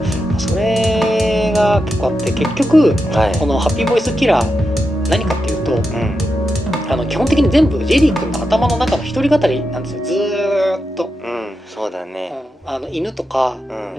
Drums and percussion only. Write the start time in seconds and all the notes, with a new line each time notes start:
0.05 kick, mid tom
0.12 closed hi-hat
0.30 kick
0.48 kick, closed hi-hat
0.76 closed hi-hat
0.84 kick, closed hi-hat
0.94 mid tom
1.02 snare
1.20 closed hi-hat
1.55 closed hi-hat
1.73 kick
1.91 kick, closed hi-hat
2.19 closed hi-hat
2.27 kick, closed hi-hat
2.37 mid tom
2.45 snare
2.62 closed hi-hat
2.91 kick, mid tom
2.98 closed hi-hat
3.16 kick
3.34 kick, closed hi-hat
3.62 closed hi-hat
3.69 kick, closed hi-hat
3.80 mid tom
3.87 snare
4.05 closed hi-hat
4.41 closed hi-hat
4.59 kick
4.77 kick, closed hi-hat
5.05 closed hi-hat
5.12 kick, closed hi-hat
5.23 mid tom
5.30 snare
5.48 closed hi-hat
5.77 kick, mid tom
5.84 closed hi-hat
6.02 kick
6.20 kick, closed hi-hat
6.48 closed hi-hat
6.55 kick, closed hi-hat
6.66 mid tom
6.73 snare
7.27 closed hi-hat
7.45 kick
7.62 kick
7.91 closed hi-hat
7.98 kick, closed hi-hat
8.09 mid tom
8.16 snare
8.27 mid tom
8.34 closed hi-hat
8.62 kick, mid tom
8.69 kick, closed hi-hat
8.87 snare